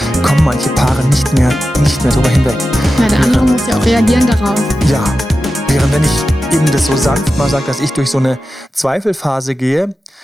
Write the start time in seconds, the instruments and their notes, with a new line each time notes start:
Already playing: fingered electric bass A#2, analog synth pad A#3 G#4 C5 D#5
0.03 synth arpeggio sound C#4, closed hi-hat, high conga, cabasa
0.14 fingered electric bass F2, grand piano C#3 G#3 A#3 C4 G#4, synth arpeggio sound C4, open hi-hat
0.27 synth arpeggio sound G#3, tenor saxophone C#4, closed hi-hat, muted conga, cabasa
0.38 synth arpeggio sound G#3, kick, closed hi-hat, high conga, cabasa
0.52 grand piano C#3 G#3 A#3 C4 F4, synth arpeggio sound A#3, closed hi-hat, muted conga, cabasa
0.63 synth arpeggio sound C4, open hi-hat
0.77 fingered electric bass C#2, synth arpeggio sound C#4, closed hi-hat, high conga, cabasa
0.87 fingered electric bass A#2, grand piano C#3 G#3 A#3 C4 A#4, synth arpeggio sound G#3, kick, snare, closed hi-hat, muted conga, cabasa
1.01 synth arpeggio sound C#4, closed hi-hat, cabasa
1.12 fingered electric bass C#2, synth arpeggio sound C4, open hi-hat, muted conga, high conga
1.26 synth arpeggio sound G#3, cross-stick, closed hi-hat, cabasa
1.37 grand piano D#3 G#3 C4 C#4 F4, synth arpeggio sound G#3, analog synth pad C5 D#5 F5, kick, closed hi-hat, cabasa
1.50 synth arpeggio sound C4, tenor saxophone F4, snare, closed hi-hat, muted conga, high conga, cabasa
1.61 synth arpeggio sound C#4, open hi-hat
1.75 fingered electric bass C#2, grand piano D#3 G#3 C4 C#4 F4, synth arpeggio sound D#4, closed hi-hat, muted conga, cabasa
1.86 synth arpeggio sound G#3, kick, cross-stick, snare, closed hi-hat, cabasa
2.00 synth arpeggio sound D#4, open hi-hat, high conga, cabasa
2.10 fingered electric bass G#1, grand piano D#3 G#3 C4 C#4 G#4, synth arpeggio sound C#4, open hi-hat, muted conga
2.24 synth arpeggio sound G#3, tenor saxophone D#4, closed hi-hat, cabasa
2.35 synth arpeggio sound G#3, tenor saxophone D#4, kick, closed hi-hat, muted conga, high conga, cabasa
2.48 grand piano D#3 G#3 C4 C#4 F4, synth arpeggio sound C4, closed hi-hat, cabasa
2.60 synth arpeggio sound C#4, open hi-hat
2.73 fingered electric bass C#2, synth arpeggio sound D#4, closed hi-hat, muted conga, high conga, cabasa
2.84 grand piano D#3 G#3 C4 C#4 A#4, synth arpeggio sound G#3, kick, snare, closed hi-hat, cabasa
2.98 synth arpeggio sound D#4, closed hi-hat, muted conga, cabasa
3.09 fingered electric bass C#2, synth arpeggio sound C#4, open hi-hat, high conga
3.23 synth arpeggio sound G#3, cross-stick, closed hi-hat, cabasa
3.33 fingered electric bass G#1, grand piano D#3 G#3 A#3 C4 F#4, analog synth pad G#3 G#4 G#5, synth arpeggio sound G#3, kick, closed hi-hat, muted conga, cabasa
3.47 synth arpeggio sound C4, closed hi-hat, high conga, cabasa
3.58 synth arpeggio sound D#4, open hi-hat, muted conga
3.71 fingered electric bass G#2, grand piano D#3 G#3 A#3 C4 F#4, synth arpeggio sound F#4, closed hi-hat, cabasa
3.83 synth arpeggio sound G#3, kick, cross-stick, snare, closed hi-hat, cabasa
3.96 synth arpeggio sound F#4, closed hi-hat, muted conga, high conga, cabasa
4.07 fingered electric bass D#2, grand piano D#3 G#3 A#3 C4 G#4, synth arpeggio sound D#4, open hi-hat
4.21 synth arpeggio sound G#3, closed hi-hat, muted conga, cabasa
4.31 synth arpeggio sound G#3, kick, closed hi-hat, high conga, cabasa
4.45 grand piano D#3 G#3 A#3 C4 F#4, synth arpeggio sound C4, closed hi-hat, cabasa
4.56 synth arpeggio sound D#4, open hi-hat, muted conga
4.70 fingered electric bass C2, synth arpeggio sound F#4, closed hi-hat, high conga, cabasa
4.81 fingered electric bass G#2, grand piano D#3 G#3 A#3 C4 A#4, synth arpeggio sound G#3, kick, snare, closed hi-hat, muted conga, cabasa
4.95 synth arpeggio sound F#4, closed hi-hat, cabasa
5.05 fingered electric bass C2, synth arpeggio sound D#4, open hi-hat, high conga
5.19 synth arpeggio sound G#3, cross-stick, closed hi-hat, muted conga, cabasa
5.30 grand piano D#3 F#3 A#3 C#4 F4, synth arpeggio sound A#3, analog synth pad D#4 A#4 C#5, kick, closed hi-hat, cabasa
5.44 synth arpeggio sound C#4, snare, closed hi-hat, muted conga, high conga, cabasa
5.55 synth arpeggio sound D#4, open hi-hat
5.68 fingered electric bass D#2, grand piano D#3 F#3 A#3 C#4 F4, synth arpeggio sound F#4, closed hi-hat, cabasa
5.79 synth arpeggio sound A#3, kick, cross-stick, snare, closed hi-hat, muted conga, cabasa
5.93 synth arpeggio sound F#4, open hi-hat, high conga, cabasa
6.04 fingered electric bass A#1, grand piano D#3 F#3 A#3 C#4 F#4, synth arpeggio sound D#4, open hi-hat, muted conga
6.18 synth arpeggio sound A#3, closed hi-hat, cabasa
6.28 synth arpeggio sound A#3, kick, closed hi-hat, high conga, cabasa
6.42 grand piano D#3 F#3 A#3 C#4 F4, synth arpeggio sound C#4, closed hi-hat, muted conga, cabasa
6.53 synth arpeggio sound C#4, open hi-hat, low conga
6.66 synth arpeggio sound C#5, closed hi-hat, muted conga, high conga, cabasa
6.78 synth arpeggio sound D#4, kick, snare, closed hi-hat, cabasa
6.91 grand piano D#3 F#3 A#3 C#4 G#4, synth arpeggio sound A#3, cross-stick, closed hi-hat, cabasa
7.02 fingered electric bass A#1, synth arpeggio sound F#4, open hi-hat, muted conga, high conga
7.16 synth arpeggio sound D#4, cross-stick, closed hi-hat, cabasa
7.26 fingered electric bass A#1, grand piano C#3 G#3 A#3 C4 F4, synth arpeggio sound G#3, analog synth pad A#3 G#4 C#5 C6, kick, crash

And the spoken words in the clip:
kommen manche Paare nicht mehr, nicht mehr drüber hinweg. Ja, der während, andere muss ja auch reagieren darauf. Ja. Während wenn ich eben das so sanft mal sage, dass ich durch so eine Zweifelphase gehe,